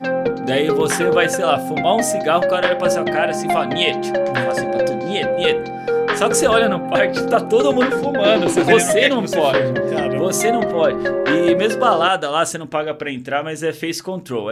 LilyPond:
<<
  \new Staff \with { instrumentName = "Synth pluck" } { \time 4/4 \key f \minor \tempo 4 = 139 c''8 bes'8 r8 aes'8. bes'8 c''16 c''4 | f''8 ees''8 r8 des''8 c''8 des''8 ees''4 | f''8 ees''8 r8 des''8 c''8 des''8 c''4 | c''8 bes'8 r8 bes'8 aes'8 bes'8 c''4 |
c''8 bes'8 r8 aes'8. bes'8 c''16 c''4 | f''8 ees''8 r8 des''8 c''8 des''8 ees''4 | f''8 ees''8 r8 des''8 c''8 des''8 c''4 | }
  \new Staff \with { instrumentName = "Analog synth pad" } { \time 4/4 \key f \minor << { g''1~ | g''1~ | g''1~ | g''1~ |
g''1 | g'1~ | g'1 | } \\ { <f c'>1 | <aes f'>1~ | <aes f'>1 | <f c'>1~ |
<f c'>1 | <aes f'>1~ | <aes f'>1 | } >> }
  \new Staff \with { instrumentName = "808-style bass" } { \clef bass \time 4/4 \key f \minor f,,8 f,,4~ f,,16 f,,8 c,16 f,,8 r4 | f,,8 f,,2 f,,8 f,,8. aes,,16~ | aes,,8 f,,4~ f,,16 r8. f,,4. | f,,8 f,,2 f,,8 f,,4~ |
f,,8 f,,4~ f,,16 f,,8 c,16 f,,4. | f,,8 f,,2 f,,8 f,,8. aes,,16~ | aes,,8 f,,4~ f,,16 r8. f,,4. | }
  \new DrumStaff \with { instrumentName = "Drums" } \drummode { \time 4/4 hh8 <hh bd>16 hh16 hh8 hh16 bd16 <hc hh>8 <hh bd>8 r4 | <hh bd>8 hh8 hh8 hh8 <hc hh>8 <hh bd>8 <hh bd>4 | hh8 <hh bd>8 hh8 hh8 <hc hh>8 <hh bd>8 hh8 hho8 | <hh bd>8 hh8 hh8 hh8 <hc hh>8 <hh bd>8 <hh bd>4 |
hh8 <hh bd>16 hh16 hh8 hh16 bd16 <hc hh>8 <hh bd>8 <hh sn>16 sn16 <hho sn>16 sn16 | <hh bd>8 hh8 hh8 hh8 <hc hh>8 <hh bd>8 <hh bd>4 | hh8 <hh bd>8 hh8 hh8 <hc hh>8 <hh bd>8 hh8 hho8 | }
>>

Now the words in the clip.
Daí você vai, sei lá, fumar um cigarro, o cara olha pra seu cara assim e fala, Niet. É. Fala assim pra tu, Niet, Niet. Só que você olha no parque, tipo, tá todo mundo fumando. Assim, você não, não pode. Você, você, não pode. E mesmo balada lá, você não paga pra entrar, mas é face control.